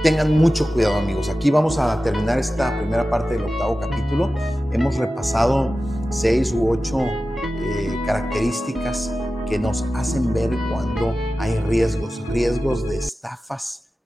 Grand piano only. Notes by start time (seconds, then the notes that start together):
Already playing: A3
0.37 A3
0.81 E4
1.26 A3
1.69 E4
2.13 A3
2.57 E4
3.01 A3
3.45 E4
3.90 C#3
4.34 G#4
4.78 E4
5.22 G#4
5.66 G#3
6.11 G#4
6.55 E4
6.98 G#4
7.42 E3
7.87 B3
8.31 G#4
8.75 B3
9.19 G#4
9.64 B3
10.07 E3
10.51 B3
10.95 A3
11.39 E4
11.83 A3
12.27 E4
12.71 A3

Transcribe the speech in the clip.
tengan mucho cuidado, amigos. Aquí vamos a terminar esta primera parte del octavo capítulo. Hemos repasado seis u ocho eh, características que nos hacen ver cuando hay riesgos, riesgos de estafas